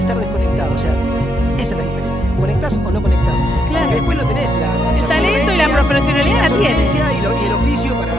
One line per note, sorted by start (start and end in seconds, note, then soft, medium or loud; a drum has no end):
0.00 0.28 F#1 medium
0.00 3.06 F#1 medium
0.00 0.19 F#3 medium
0.00 0.12 F#3 medium
0.00 0.19 F#4 medium
0.00 2.74 F#4 medium
0.00 0.19 F#4 soft
0.00 2.74 C#5 medium
0.00 0.19 C#5 soft
0.00 1.33 G#5 medium
0.00 0.19 A#5 soft
0.19 0.37 G#3 medium
0.19 0.29 F#4 medium
0.19 0.36 G#4 medium
0.19 0.36 A#4 soft
0.19 0.37 F#5 soft
0.35 0.95 F#1 medium
0.35 0.46 F#3 medium
0.35 2.68 A#3 medium
0.35 0.52 F#4 medium
0.35 2.68 A#4 medium
0.35 0.52 C#5 medium
0.35 0.52 A#5 medium
0.35 taiko medium
0.52 0.70 A#4 soft
0.52 0.70 F#5 soft
0.52 taiko mid soft
0.69 0.80 A#3 medium
0.69 0.87 F#4 soft
0.69 0.87 C#5 soft
0.69 0.87 A#5 soft
0.69 taiko mid medium
0.86 0.97 F#3 medium
0.86 1.04 A#4 soft
0.86 1.04 F#5 soft
0.86 taiko medium
1.03 1.63 F#1 medium
1.03 1.14 C#4 medium
1.03 1.20 F#4 soft
1.03 1.20 C#5 medium
1.03 1.19 A#5 medium
1.20 1.31 F#4 medium
1.20 1.38 A#4 soft
1.20 1.37 F#5 soft
1.20 taiko mid medium
1.37 1.48 F#3 medium
1.37 1.55 F#4 soft
1.37 1.54 C#5 soft
1.37 1.54 A#5 soft
1.37 taiko medium
1.54 1.64 A#3 medium
1.54 1.71 A#4 soft
1.54 1.71 F#5 soft
1.54 taiko mid soft
1.71 2.30 F#1 medium
1.71 1.81 F#3 medium
1.71 1.87 F#4 medium
1.71 1.87 C#5 medium
1.71 1.87 A#5 medium
1.87 1.98 A#3 medium
1.87 2.05 A#4 soft
1.87 2.05 F#5 soft
2.05 2.15 A#3 medium
2.05 2.22 F#4 soft
2.05 2.22 C#5 soft
2.05 2.22 A#5 soft
2.22 2.32 F#3 loud
2.22 2.39 A#4 soft
2.22 2.39 F#5 soft
2.22 taiko medium
2.38 2.98 F#1 medium
2.38 2.48 F#4 medium
2.38 2.54 F#4 soft
2.38 2.54 C#5 soft
2.38 2.55 A#5 medium
2.38 taiko mid medium
2.55 2.65 F#4 medium
2.55 2.72 A#4 soft
2.55 2.73 F#5 soft
2.55 taiko low-mid medium
2.71 2.82 F#3 medium
2.71 2.89 F#4 soft
2.71 2.89 C#5 soft
2.71 2.89 A#5 soft
2.71 taiko high medium
2.89 2.99 F#4 medium
2.89 3.06 A#4 soft
2.89 3.06 F#5 medium
2.89 taiko low medium
3.05 8.18 A#1 medium
3.05 8.18 A#2 medium
3.05 3.69 A#3 medium
3.05 3.16 A#3 medium
3.05 3.22 C#5 medium
3.05 3.22 F5 medium
3.05 3.69 A#5 loud
3.05 taiko loud
3.05 impact medium
3.23 3.39 A#4 medium
3.23 3.39 C#5 medium
3.23 taiko mid medium
3.39 3.49 C#4 medium
3.39 3.56 C#5 medium
3.39 3.57 F5 medium
3.39 taiko mid medium
3.56 3.66 A#3 loud
3.56 3.73 A#4 medium
3.56 3.73 C#5 medium
3.56 taiko medium
3.72 4.23 C#4 medium
3.72 3.83 F4 medium
3.72 3.89 C#5 medium
3.72 3.89 F5 medium
3.72 5.72 F5 medium
3.72 4.24 C#6 loud
3.89 4.00 A#4 medium
3.89 4.07 A#4 medium
3.89 4.06 C#5 medium
3.89 taiko mid medium
4.06 4.17 A#3 loud
4.06 4.23 C#5 medium
4.06 4.24 F5 medium
4.06 taiko medium
4.23 4.40 C4 medium
4.23 4.33 C#4 medium
4.23 4.41 A#4 medium
4.23 4.40 C#5 medium
4.23 4.41 C6 medium
4.23 taiko mid medium
4.40 4.50 A#3 loud
4.40 5.08 A#3 medium
4.40 4.72 C#5 medium
4.40 4.57 C#5 medium
4.40 4.56 F5 medium
4.40 5.07 A#5 loud
4.57 4.67 C#4 medium
4.57 4.75 A#4 medium
4.57 4.74 C#5 medium
4.74 4.84 C#4 medium
4.74 4.91 C#5 medium
4.74 7.06 D#5 medium
4.74 4.92 F5 medium
4.90 5.01 A#3 loud
4.90 5.08 A#4 medium
4.90 5.08 C#5 medium
4.90 taiko medium
5.07 5.58 C#4 medium
5.07 5.18 A#4 medium
5.07 5.24 C#5 medium
5.07 5.24 F5 medium
5.07 5.58 C#6 loud
5.24 5.34 A#4 medium
5.24 5.42 A#4 medium
5.24 5.41 C#5 medium
5.41 5.52 A#3 loud
5.41 5.58 C#5 medium
5.41 5.59 F5 medium
5.58 5.75 D#4 medium
5.58 5.68 A#4 medium
5.58 5.76 A#4 medium
5.58 5.74 C#5 medium
5.58 5.76 D#6 medium
5.74 5.85 A#3 medium
5.74 7.07 C#4 loud
5.74 5.91 C#5 medium
5.74 5.91 F5 medium
5.74 7.07 C#6 loud
5.74 taiko loud
5.92 6.10 A#4 medium
5.92 6.08 C#5 medium
5.92 taiko mid medium
6.08 6.19 C#4 medium
6.08 6.26 C#5 medium
6.08 6.26 F5 medium
6.08 taiko mid medium
6.25 6.35 A#3 loud
6.25 6.43 A#4 medium
6.25 6.42 C#5 medium
6.25 taiko medium
6.43 6.53 F4 medium
6.43 6.59 C#5 medium
6.43 6.59 F5 medium
6.59 6.69 A#4 medium
6.59 6.77 A#4 medium
6.59 6.76 C#5 medium
6.59 taiko mid medium
6.76 6.86 A#3 loud
6.76 6.92 C#5 medium
6.76 6.94 F5 medium
6.76 taiko medium
6.93 7.03 C#4 medium
6.93 7.10 A#4 medium
6.93 7.10 C#5 medium
6.93 taiko mid medium
7.09 7.20 A#3 loud
7.09 7.76 A#3 medium
7.09 7.43 C#5 medium
7.09 7.26 C#5 medium
7.09 7.26 F5 medium
7.09 7.77 A#5 loud
7.27 7.37 C#4 medium
7.27 7.44 A#4 medium
7.27 7.43 C#5 medium
7.44 7.54 C#4 medium
7.44 7.78 C5 medium
7.44 7.60 C#5 medium
7.44 7.61 F5 medium
7.61 7.71 A#3 loud
7.61 7.78 A#4 medium
7.61 7.76 C#5 medium
7.61 taiko medium
7.77 8.18 F3 medium
7.77 7.88 A#4 medium
7.77 8.12 A#4 medium
7.77 7.93 C#5 medium
7.77 8.18 F5 loud
7.77 7.93 F5 medium
7.94 8.05 A#4 medium
7.94 8.12 A#4 medium
7.94 8.10 C#5 medium
8.11 8.18 A#3 loud
8.11 8.18 C#5 medium
8.11 8.18 F5 medium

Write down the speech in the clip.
estar desconectado, o sea, esa es la diferencia. O conectás o no conectás. Claro. Porque después lo tenés, la, la, El la talento y la profesionalidad y la la tiene. solvencia y, lo- y el oficio para